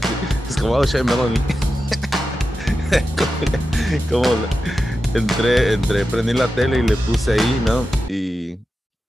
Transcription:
0.00 0.53 B1 loud
0.00 clap medium
0.04 snare medium
0.30 kick medium
0.30 closed hi-hat medium
0.44 closed hi-hat soft
0.57 1.32 C#2 medium
0.57 kick medium
0.57 closed hi-hat medium
0.83 kick medium
0.83 closed hi-hat medium
0.96 closed hi-hat soft
1.09 snare loud
1.09 clap medium
1.35 1.60 C#2 medium
1.35 kick medium
1.35 closed hi-hat medium
1.48 closed hi-hat soft
1.61 2.63 C#2 medium
1.61 kick medium
1.61 closed hi-hat medium
1.75 closed hi-hat soft
1.88 closed hi-hat medium
2.01 closed hi-hat soft
2.13 snare medium
2.13 clap medium
2.40 kick medium
2.40 closed hi-hat medium
2.54 closed hi-hat soft
2.67 3.42 D#2 loud
2.67 kick medium
2.67 closed hi-hat medium
2.93 kick medium
2.93 closed hi-hat medium
3.07 closed hi-hat soft
3.20 snare medium
3.20 clap medium
3.34 closed hi-hat soft
3.46 3.71 D#2 medium
3.46 kick medium
3.46 closed hi-hat medium
3.60 closed hi-hat soft
3.73 4.74 D#2 medium
3.73 kick medium
3.73 closed hi-hat medium
3.86 snare soft
3.99 closed hi-hat medium
4.12 closed hi-hat soft
4.25 snare loud
4.25 clap medium
4.51 kick medium
4.51 closed hi-hat medium
4.65 closed hi-hat soft
4.78 5.53 A#1 medium
4.78 kick medium
4.78 closed hi-hat medium
4.91 closed hi-hat soft
5.04 kick medium
5.04 closed hi-hat medium
5.17 closed hi-hat medium
5.30 snare loud
5.30 clap medium
5.44 closed hi-hat soft
5.57 5.81 A#1 medium
5.57 kick medium
5.57 closed hi-hat medium
5.70 closed hi-hat soft
5.83 6.84 A#1 medium
5.83 kick medium
5.83 closed hi-hat medium
5.96 snare soft
5.96 closed hi-hat soft
6.09 closed hi-hat medium
6.22 closed hi-hat soft
6.36 snare soft
6.61 mid tom medium
6.75 floor tom medium
6.88 7.25 B1 loud
6.88 kick loud
6.88 crash medium
7.14 kick medium
7.14 hi-hat pedal medium
7.14 open hi-hat medium
7.28 7.67 B1 medium
7.39 snare loud
7.39 clap medium
7.39 hi-hat pedal medium
7.39 open hi-hat medium
7.67 8.08 F#1 medium
7.67 kick medium
7.67 hi-hat pedal medium
7.67 open hi-hat medium
7.93 kick medium
7.93 hi-hat pedal medium
7.93 open hi-hat loud

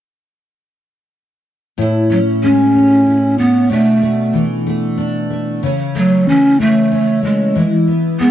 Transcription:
1.78 3.71 A2 medium
1.78 3.06 E4 soft
2.10 2.19 F#3 medium
2.10 2.74 C#4 soft
2.43 3.78 G#3 soft
2.43 3.40 C#4 medium
2.75 3.37 C#4 soft
3.06 3.70 E4 soft
3.38 3.73 B3 medium
3.38 3.77 C#4 soft
3.70 5.62 B2 medium
3.70 4.43 A3 medium
3.70 4.96 D4 medium
4.02 4.66 A3 soft
4.33 6.27 E3 soft
4.67 5.30 A3 soft
4.98 5.62 D4 medium
5.30 5.69 A3 soft
5.63 7.55 C#3 medium
5.63 6.90 C#4 medium
5.95 6.30 F#3 medium
5.95 6.58 A3 soft
6.27 7.55 E3 soft
6.27 6.62 C#4 medium
6.59 7.21 A3 soft
6.59 7.26 A3 medium
6.92 7.56 C#4 medium
7.23 7.88 G#3 medium
7.23 7.62 A3 soft
7.55 8.30 E3 medium
7.55 8.30 E4 soft
7.88 8.30 B3 soft
8.20 8.30 G#3 soft
8.20 8.30 B3 medium

